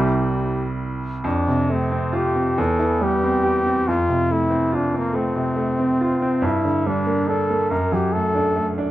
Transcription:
Already playing: C2 G3 C4 E4 G4
1.24 F2 D4
1.48 C3
1.70 A3 C4
1.92 C4
2.13 F4 G4
2.35 C4
2.58 E2 A4
2.79 E3
3.01 G3 G4
3.23 C4
3.44 G4
3.66 C4
3.88 F2 F4
4.09 C3
4.31 A3 E4
4.50 C4
4.72 D4 F4
4.94 A#3 C4
5.14 A3 C4
5.36 C3
5.56 A3
5.79 C4
6.01 F4
6.22 C4
6.42 G2 E4
6.65 D3
6.87 G3 D4
7.07 A#3
7.28 D4 A4
7.50 A#3
7.71 F#2 A#4
7.92 F#3 G4
8.13 A3 A4
8.35 D4
8.56 A3
8.78 D4

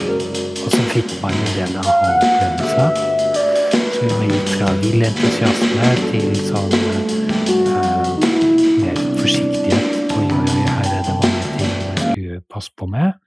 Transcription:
Already playing: F#1 G#3 C#4
0.00 F#4 G#4
0.08 A#4
0.20 closed hi-hat
0.34 closed hi-hat
0.56 closed hi-hat
0.71 snare, closed hi-hat
0.93 closed hi-hat
1.09 F#1, closed hi-hat
1.29 F#2, kick, snare, closed hi-hat
1.46 closed hi-hat
1.66 closed hi-hat
1.83 F5, muted picked electric bass stroke, closed hi-hat
2.04 F#1 F#5, closed hi-hat
2.21 muted picked electric bass stroke, snare, closed hi-hat
2.41 G#1, closed hi-hat
2.58 G1 A3 D4 F#4 E5, kick, snare, closed hi-hat
2.63 G4 A4
2.71 B4
2.79 closed hi-hat
2.96 closed hi-hat
3.19 closed hi-hat
3.34 D5, closed hi-hat
3.55 closed hi-hat
3.71 B4, snare, closed hi-hat
3.93 closed hi-hat
4.09 G2, kick, closed hi-hat
4.30 G2, kick, snare, closed hi-hat
4.46 closed hi-hat
4.66 kick, closed hi-hat
4.83 muted picked electric bass stroke, closed hi-hat
5.04 G1, closed hi-hat
5.23 A1 A3 D4 F#4 G4 D5, snare
5.45 snare
5.61 F#1, snare
5.82 snare
5.96 G1 G3 B3 D4, kick, closed hi-hat
6.01 F#4 A4
6.20 closed hi-hat
6.34 closed hi-hat
6.56 closed hi-hat
6.68 G#3, closed hi-hat
6.73 A3, snare
6.92 closed hi-hat
7.09 G1, closed hi-hat
7.29 G2, kick, snare, closed hi-hat
7.46 F#4, closed hi-hat
7.66 closed hi-hat
7.83 muted picked electric bass stroke, closed hi-hat
8.04 G1, closed hi-hat
8.17 D#4
8.21 E4, muted picked electric bass stroke, snare, closed hi-hat
8.41 B1, kick, closed hi-hat
8.58 snare, closed hi-hat
8.79 B1 D4, closed hi-hat
8.96 C2 G3 B3 C4, kick, closed hi-hat
9.00 D4 E4
9.19 closed hi-hat
9.34 kick, closed hi-hat
9.54 closed hi-hat
9.70 snare, closed hi-hat
9.93 closed hi-hat
10.09 D2 A5, kick, closed hi-hat
10.30 C3 B5, kick, closed hi-hat
10.47 A5, closed hi-hat
10.67 kick, closed hi-hat
10.84 G5, muted picked electric bass stroke, closed hi-hat
11.04 C2, closed hi-hat
11.22 E5, snare, closed hi-hat
11.42 D2, closed hi-hat
11.59 E1 D5, snare, closed hi-hat
11.80 closed hi-hat
11.95 F#1 F#3 G#3 A#3, kick, closed hi-hat
12.00 C#4 F5

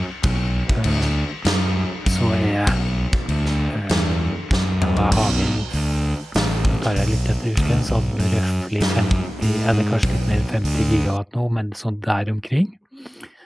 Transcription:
0.23 B1, kick, crash
0.69 kick
0.84 D2, crash
1.01 snare
1.45 F#2, snare, crash
2.06 F#2, kick, crash
2.67 B1, kick, crash
3.13 kick
3.28 D2, crash
3.46 snare
3.89 E2, snare, crash
4.51 F#2, kick, snare
4.82 mid tom
4.97 floor tom
5.12 B1, kick, crash
5.73 D2, open hi-hat
6.34 A1, snare, open hi-hat
6.65 kick
6.82 snare
6.96 B1, open hi-hat
7.57 D2, kick, open hi-hat
7.88 B1
8.19 F#2, open hi-hat
8.80 F#2, snare, open hi-hat
9.11 kick
9.42 A2, open hi-hat
9.72 G#2
10.03 B1, kick, open hi-hat
10.64 D2, open hi-hat

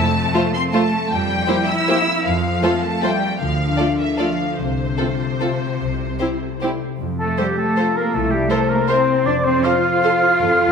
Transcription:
Already playing: F2 F3 A3
0.00 A5
0.15 C4
0.31 A3 F4 A4 C5
0.54 C4 A#4 C6
0.72 A3 F4 A4 C5 A5
0.93 C4
1.11 F2 F3 G3 G5
1.29 C4
1.48 A#3 E4 G4 A#4 C5
1.68 E4 C5 E6
1.87 A#3 E4 G4 A#4 C5
2.07 C4
2.25 F2 F3 F5
2.43 C4
2.61 A3 F4 A4 C5
2.82 A3 A#4 A5
3.02 G3 A3 F4 A4 C5 G5
3.21 C4
3.40 D2 D3 F3 F5
3.59 D4
3.77 A3 F4 A4 D5
3.99 E3 A#4 E5
4.17 F3 A3 F4 A4 D5 F5
4.40 D4
4.58 C2 C3 C5
4.78 A3
4.98 A3 C4 F4 A4
5.21 G4
5.40 A3 C4 F4 A4
5.61 A3
5.80 C2 C3
6.00 G3
6.18 G3 C4 E4 G4 C5
6.40 A4
6.61 G3 C4 E4 G4 C5
6.82 G3
7.00 F2 F3
7.19 A3 C4 A4 A5
7.37 G3 G4 A4 C5 F5 G5
7.58 A3 A4 C5 A5
7.76 F4 A4 C5 F5
7.95 A#3 C4 A#4 A#5
8.13 C2 C3 A3 E4 A4 A5
8.31 G3 A#3 G4 G5
8.49 A3 E4 A4 A#4 C5 E5 A5
8.68 A#3 A#4 A#5
8.88 C4 E4 A#4 C5 E5 C6
9.07 A#3
9.25 F2 F3 D4 D5 D6
9.44 C4 C5 C6
9.64 F4 A4 C5 F5 F6
9.85 C5
10.04 A4 C5 F5
10.40 F2 F3 A4
10.60 A3

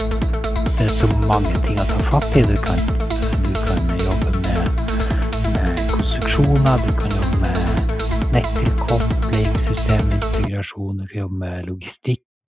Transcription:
Already playing: A2 A3
0.00 A1
0.11 A1 A3, closed hi-hat, tambourine
0.22 E4, kick, closed hi-hat, tambourine
0.33 A1 A3, closed hi-hat, tambourine
0.44 A1 A3, open hi-hat, tambourine
0.56 A1 E4, closed hi-hat, tambourine
0.66 A2 A3, kick, closed hi-hat, crash, tambourine
0.78 A1 E4, closed hi-hat, tambourine
0.88 A1 A3, open hi-hat, ride, tambourine
1.00 A1 A3, closed hi-hat, tambourine
1.11 E4, kick, closed hi-hat, tambourine
1.22 A1 A3, closed hi-hat, tambourine
1.33 A1 A3, open hi-hat, ride, tambourine
1.45 A1 E4, closed hi-hat, tambourine
1.55 A3, kick, closed hi-hat, tambourine
1.67 A1 A3, closed hi-hat, tambourine
1.77 A1 E4, open hi-hat, ride, tambourine
1.89 A1 A3, closed hi-hat, tambourine
1.99 A3, kick, closed hi-hat, tambourine
2.11 A1 E4, closed hi-hat, tambourine
2.22 A1 A3, open hi-hat, ride, tambourine
2.33 A1 A3, closed hi-hat, tambourine
2.44 E4, kick, closed hi-hat, tambourine
2.56 A1 A3, closed hi-hat, tambourine
2.66 A1 A3, open hi-hat, ride, tambourine
2.78 A1 E4, closed hi-hat, tambourine
2.88 A3, kick, closed hi-hat, tambourine
3.00 A1 A3, closed hi-hat, tambourine
3.10 A1 E4, open hi-hat, ride, tambourine
3.22 A1 A3, closed hi-hat, tambourine
3.33 A3, kick, closed hi-hat, tambourine
3.44 A1 E4, closed hi-hat, tambourine
3.55 A1 A3, open hi-hat, ride, tambourine
3.67 A1 A3, closed hi-hat, tambourine
3.77 E4, kick, closed hi-hat, tambourine
3.89 A1 A3, closed hi-hat, tambourine
3.99 A1 A3, open hi-hat, ride, tambourine
4.11 A1 E4, closed hi-hat, tambourine
4.21 A3, kick, closed hi-hat, tambourine
4.33 A1 A3, closed hi-hat, tambourine
4.44 A1 E4, open hi-hat, ride, tambourine
4.55 A1 A3, closed hi-hat, tambourine
4.66 A3, kick, closed hi-hat, tambourine
4.78 A1 E4, closed hi-hat, tambourine
4.88 A1 A3, open hi-hat, ride, tambourine
5.00 A1 A3, closed hi-hat, tambourine
5.10 E4, kick, closed hi-hat, tambourine
5.22 A1 A3, closed hi-hat, tambourine
5.32 A1 A3, open hi-hat, ride, tambourine
5.44 A1 E4, closed hi-hat, tambourine
5.55 A3, kick, closed hi-hat, tambourine
5.67 A1 A3, closed hi-hat, tambourine
5.77 A1 E4, open hi-hat, ride, tambourine
5.89 A1 A3, closed hi-hat, tambourine
5.99 A3, kick, closed hi-hat, tambourine
6.11 A1 E4, closed hi-hat, tambourine
6.22 A1 A3, open hi-hat, ride, tambourine
6.33 A1 A3, closed hi-hat, tambourine
6.44 E4, kick, closed hi-hat, tambourine
6.55 A1 A3, closed hi-hat, tambourine
6.66 A1 A3, open hi-hat, ride, tambourine
6.78 A1 E4, closed hi-hat, tambourine
6.88 A3, kick, closed hi-hat, tambourine
7.00 A1 A3, closed hi-hat, tambourine
7.10 A1 A3, open hi-hat, ride, tambourine
7.22 A1 C4, closed hi-hat, tambourine
7.33 G#3, kick, closed hi-hat, tambourine
7.44 A1 B3, closed hi-hat, tambourine
7.55 A1 A3, open hi-hat, ride, tambourine
7.67 A1 A3, closed hi-hat, tambourine
7.77 E4, kick, closed hi-hat, tambourine
7.89 A1 A3, closed hi-hat, tambourine
7.99 A1 A3, open hi-hat, ride, tambourine
8.11 A1 E4, closed hi-hat, tambourine
8.22 A3, kick, closed hi-hat, tambourine
8.33 A1 A3, closed hi-hat, tambourine
8.44 A1 E4, open hi-hat, ride, tambourine
8.56 A1 A3, closed hi-hat, tambourine
8.66 A3, kick, closed hi-hat, tambourine
8.78 A1 E4, closed hi-hat, tambourine
8.88 A1 A3, open hi-hat, ride, tambourine
9.00 A1 A3, closed hi-hat, tambourine
9.10 E4, kick, closed hi-hat, tambourine
9.22 A1 A3, closed hi-hat, tambourine
9.33 A1 A3, open hi-hat, ride, tambourine
9.45 A1 E4, closed hi-hat, tambourine
9.55 A3, kick, closed hi-hat, tambourine
9.67 A1 A3, closed hi-hat, tambourine
9.77 A1 E4, open hi-hat, ride, tambourine
9.89 A1 A3, closed hi-hat, tambourine
9.99 A3, kick, closed hi-hat, tambourine
10.11 A1 E4, closed hi-hat, tambourine
10.22 A1 A3, open hi-hat, ride, tambourine
10.33 A1 A3, closed hi-hat, tambourine
10.44 E4, kick, closed hi-hat, tambourine

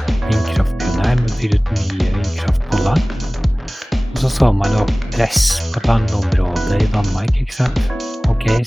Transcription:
Already playing: D2
0.08 kick, snare, closed hi-hat
0.22 E2 B3 E4 C#5
0.32 E2, open hi-hat
0.46 closed hi-hat
0.56 E1, kick, closed hi-hat
0.80 B3 E4 B4, open hi-hat
0.94 F#1, closed hi-hat
1.04 kick, snare, closed hi-hat
1.18 E1, finger snap
1.28 open hi-hat
1.42 closed hi-hat
1.52 kick, closed hi-hat
1.66 E2
1.76 open hi-hat
1.90 finger snap, closed hi-hat
2.00 kick, snare, closed hi-hat
2.14 E2
2.24 open hi-hat
2.38 closed hi-hat
2.48 E2, kick, closed hi-hat
2.62 E1
2.72 B3 E4 B4, open hi-hat
2.86 closed hi-hat
2.96 kick, snare, closed hi-hat
3.10 E1, finger snap, snare
3.20 open hi-hat
3.34 E1, closed hi-hat
3.44 kick, closed hi-hat
3.68 open hi-hat
3.82 finger snap, closed hi-hat
3.92 kick, snare, closed hi-hat
4.16 E1, open hi-hat
4.30 E1, closed hi-hat
4.40 E1, kick, closed hi-hat
4.64 B3 E4 B4, open hi-hat
4.78 F#1, closed hi-hat
4.88 kick, snare, closed hi-hat
5.02 E1, finger snap
5.12 open hi-hat
5.26 closed hi-hat
5.36 kick, closed hi-hat
5.50 E2
5.60 open hi-hat
5.74 finger snap, closed hi-hat
5.84 kick, snare, closed hi-hat
5.98 E2
6.08 open hi-hat
6.22 closed hi-hat
6.32 E2, kick, closed hi-hat
6.46 E1
6.56 B3 E4 B4, open hi-hat
6.70 closed hi-hat
6.80 kick, snare, closed hi-hat
6.94 E1, finger snap, snare
7.04 open hi-hat
7.18 closed hi-hat
7.28 kick, closed hi-hat
7.52 open hi-hat
7.66 E1, finger snap, closed hi-hat
7.76 kick, snare, closed hi-hat
7.90 B3 E4 C#5
8.00 open hi-hat
8.14 closed hi-hat
8.24 E1, kick, closed hi-hat
8.48 B3 E4 B4, open hi-hat

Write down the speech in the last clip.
vindkraftpioner med å bygge ut mye vindkraft på land. Og så så man jo press på landområdet i Danmark, ikke sant. Ok,